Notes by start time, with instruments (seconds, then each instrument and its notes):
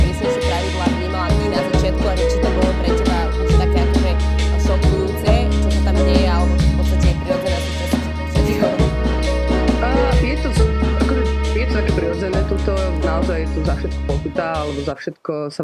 Already playing: sub bass D#2, felt piano G#3 C#4 D#4 G#4, string section D#4
0.22 felt piano B4, snare, tambourine
0.41 sub bass D#2, open hi-hat, tambourine
0.65 tambourine
0.85 snare, closed hi-hat, tambourine
1.10 tambourine
1.28 felt piano G#3 C#4 D#4 G#4, kick, closed hi-hat, tambourine
1.54 felt piano C#5, snare, tambourine
1.73 sub bass B1, felt piano A3 B3 D#4 F#4, kick, closed hi-hat, tambourine
1.98 snare, tambourine
2.17 felt piano B4, closed hi-hat, tambourine
2.42 felt piano A3 B3 D#4 F#4, snare, tambourine
2.61 snare, closed hi-hat, tambourine
2.86 felt piano A4, snare, tambourine
3.05 snare, closed hi-hat, tambourine
3.32 tambourine
3.49 sub bass C#2, felt piano G#4, kick, closed hi-hat, tambourine
3.76 snare, tambourine
3.94 snare, closed hi-hat, tambourine
4.19 closed hi-hat, tambourine
4.39 closed hi-hat, tambourine
4.64 snare, tambourine
4.82 sub bass D#2, felt piano A3 B3 D#4 F#4, kick, closed hi-hat, tambourine
5.07 tambourine
5.26 sub bass C#2, felt piano G#3 C#4 D#4 G#4 D#5, string section D#4, kick, closed hi-hat, tambourine
5.51 closed hi-hat, tambourine
5.70 closed hi-hat, tambourine
5.95 felt piano G#3 C#4 D#4 G#4, closed hi-hat, tambourine
5.99 felt piano C#5
6.14 snare, closed hi-hat, tambourine
6.39 tambourine, triangle
6.58 kick, closed hi-hat, tambourine
6.83 closed hi-hat, tambourine
7.02 sub bass D#2, kick, closed hi-hat, tambourine
7.26 felt piano C#5, tambourine
7.30 snare
7.46 sub bass D#2, open hi-hat, tambourine
7.72 tambourine
7.91 snare, closed hi-hat, tambourine
8.15 tambourine
8.35 felt piano G#3 C#4 D#4 G#4, kick, closed hi-hat, tambourine
8.60 felt piano D#5, snare, tambourine
8.79 sub bass B1, felt piano A3 B3 D#4 F#4, kick, closed hi-hat, tambourine
9.04 snare, tambourine
9.23 felt piano C#5, closed hi-hat, tambourine
9.47 felt piano A3 B3 D#4, snare, tambourine
9.52 felt piano F#4
9.68 snare, closed hi-hat, tambourine
9.91 felt piano B4, snare, tambourine
10.11 kick, closed hi-hat, tambourine
10.36 tambourine
10.56 sub bass C#2, felt piano A4, kick, closed hi-hat, tambourine
10.80 snare, tambourine
11.00 snare, closed hi-hat, tambourine
11.25 closed hi-hat, tambourine
11.44 closed hi-hat, tambourine
11.69 snare, tambourine
11.88 sub bass D#2, felt piano A3 B3 D#4 F#4, kick, closed hi-hat, tambourine
12.13 tambourine
12.33 sub bass C#2, felt piano G#3 C#4 D#4 G#4 D#5, kick, closed hi-hat, tambourine
12.58 closed hi-hat, tambourine
12.77 closed hi-hat, tambourine
13.01 felt piano G#3 C#4 D#4 G#4 C#5, closed hi-hat, tambourine
13.22 snare, closed hi-hat, tambourine
13.46 tambourine, triangle
13.65 kick, closed hi-hat, tambourine
13.91 closed hi-hat, tambourine
14.09 sub bass D#2, kick, closed hi-hat, tambourine
14.35 felt piano C#5, snare, tambourine
14.54 sub bass D#2, open hi-hat, tambourine
14.78 tambourine